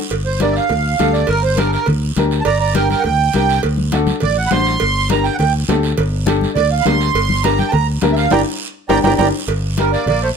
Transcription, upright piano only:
0.41 D4 G4 A#4
0.99 D4 G4 A4
1.57 D4 G4 A#4
2.17 D4 G4 A#4
2.74 D4 G4 A#4
3.35 D4 G4 A#4
3.93 D4 F#4 A4
4.51 D4 F#4 C5
5.11 D4 G4 A#4
5.68 D4 G4 A4
6.26 D4 G4 A4
6.85 D4 G4 A#4
7.44 D4 G4 A#4
8.03 D4 G4 A#4
8.32 D4 G4 A#4
8.89 D4 G4 A#4
9.05 D4 G4 A#4
9.21 D4 G4 A#4
9.79 D4 G4 A#4

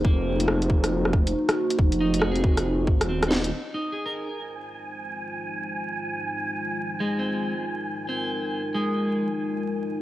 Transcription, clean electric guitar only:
0.05 A#3
2.00 D#4
2.19 F#4
2.32 G#4
3.09 C4
3.28 D#4
3.74 D#4
3.92 G#4
4.06 A#4
7.00 G#3
7.19 C4
8.09 C4
8.74 G#3

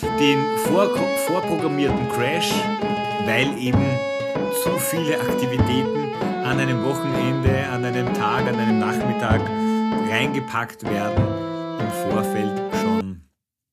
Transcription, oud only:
0.04 A3
0.67 B3
0.97 C#4
1.43 G#3
1.59 F#3
1.90 G#3
1.97 G#3
2.04 G#3
2.12 G#3
2.20 G#3
2.26 G#3
2.34 G#3
2.42 G#3
2.50 G#3
2.57 G#3
2.64 G#3
2.81 G#3
2.89 G#3
2.97 G#3
3.04 G#3
3.11 G#3
3.19 G#3
3.26 G#3
3.33 G#3
3.66 B3
3.73 C#4
4.20 C#4
4.66 C#4
4.96 B3
5.43 B3
5.59 A3
6.15 E3
6.22 F#3
6.45 D3
6.53 E3
7.09 F#3
7.16 E3
7.47 F#3
7.93 F#3
8.39 A3
8.53 A3
8.69 F#3
8.94 A3
9.01 G#3
9.32 A3
9.39 B3
9.46 A3
10.87 F3
11.11 F3
11.17 E3
11.80 F3
12.11 G3
12.57 G3
12.73 A3

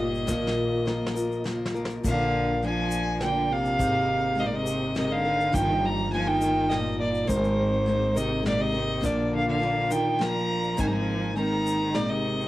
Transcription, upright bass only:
Already playing: G1
0.29 A#1
2.04 A#1
3.80 G#1
5.54 G1
7.29 G#1
9.04 A#1
10.79 G#1

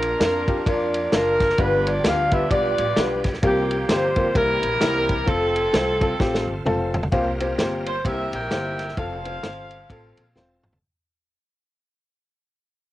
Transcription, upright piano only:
Already playing: A#2
0.19 D4 F4 A#4
0.48 D4 F4 G4
0.66 D4 F4 A#4
1.12 D4 F4 A#4
1.58 G2 G3 B3 D4 F4 B4
2.04 G3 B3 D4 F4 G4
2.32 G3 B3 D4 F4 B4
2.50 G3 B3 D4 F4 D5
2.96 G3 B3 D4 F4 B4
3.42 C3 G3 A#3 C4 F4 A#4
3.88 G3 A#3 C4 F4 C5
4.16 G3 A#3 C4 F4 A#4
4.34 C3 G3 A#3 C4 E4 A#4
4.81 G3 A#3 C4 E4 A#4
5.26 C4 F4 A4
5.73 C4 F4 C5
6.00 C4 F4 A4
6.20 C4 F4 G4
6.65 C4 F4 A4
7.12 C3 A#3 C4 F4 G4 C5
7.40 A#3 C4 F4 G4 C5
7.58 A#3 C4 F4 G4 C5
8.04 C3 A#3 C4 E4 G4 C5
8.51 A#3 C4 E4 G4 C5
8.97 C4 F4 A4
9.25 C4 F4 C5
9.43 C4 F4 C5
9.90 C4 F4 A4
10.36 C4 F4 C5

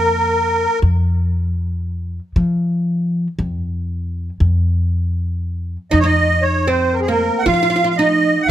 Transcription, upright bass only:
Already playing: F2
0.82 F2
2.36 F3
3.39 F2
4.40 F2
5.93 F2
7.46 F3

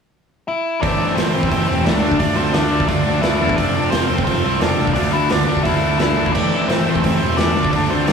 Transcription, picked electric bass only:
0.83 A1
1.17 A1
1.35 A1
1.52 A1
1.70 E1
1.86 C#2
2.03 D2
2.20 D2
2.36 D2
2.54 D2
2.72 D2
2.89 D2
3.07 D2
3.24 D2
3.41 E2
3.58 F1
3.92 F1
4.10 F1
4.27 F1
4.44 C2
4.62 F1
4.79 C2
4.96 D2
5.13 D2
5.31 D2
5.48 D2
5.66 D2
5.82 D2
6.00 D2
6.17 D2
6.35 A1
6.69 A1
6.86 A1
7.04 A1
7.21 E1
7.38 E2
7.56 D2
7.73 D2
7.90 D2
8.08 D2

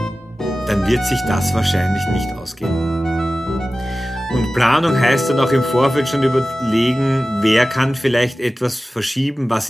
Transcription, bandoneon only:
0.40 D#5
0.83 G5
0.96 F#5
1.39 F#5
2.63 E5
3.04 F#5
3.18 E5
3.60 F#5
3.73 G5
4.16 A5
4.30 B5
4.59 G5
4.87 E5

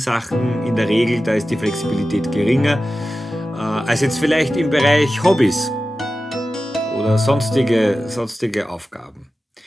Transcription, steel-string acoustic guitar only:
0.31 A2 E3 B3 C#4 E4
0.74 C#4
1.06 E3
1.50 E4
1.66 G4
1.83 E2 B3
2.25 C#4
2.57 A2 E4
3.01 C#4
3.31 E3
3.75 G4
4.05 E2 B3
4.50 C#4
4.82 A2
5.25 B3
5.56 C#4
6.00 E4
6.33 B3
6.54 C#4
6.75 E4
7.06 A2
7.51 B3
7.83 C#4

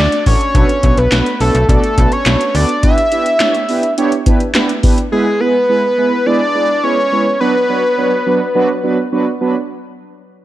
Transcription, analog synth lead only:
Already playing: D5
0.27 C#5
0.98 B4
1.41 A4
1.70 A4
2.12 C#5
2.55 D5
2.84 E5
5.12 G#4
5.40 B4
6.26 D5
6.83 C#5
7.41 B4

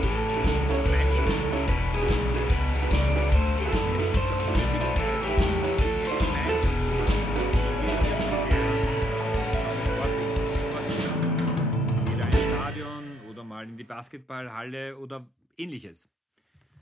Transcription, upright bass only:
0.03 A1
0.44 C#2
0.86 C#2
1.27 C#2
1.68 E1
2.09 B1
2.50 C#2
2.91 C#2
3.32 D2
3.73 F#2
4.15 F#2
4.55 B1
4.96 A1
5.37 E2
5.79 D2
6.20 D#2
6.63 E1
7.08 G#1
7.53 G#1
8.01 G#1
8.51 A1
12.33 A1

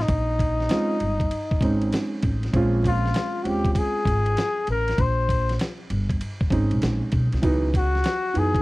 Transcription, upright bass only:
0.09 A#1
1.01 G1
1.61 G#1
2.23 A1
2.53 A#1
3.45 D#2
4.05 G#1
4.68 A1
4.98 A#1
5.90 G1
6.50 G#1
6.71 A#1
6.82 A#1
7.13 B1
7.33 C2
7.43 C#2
8.36 F#2

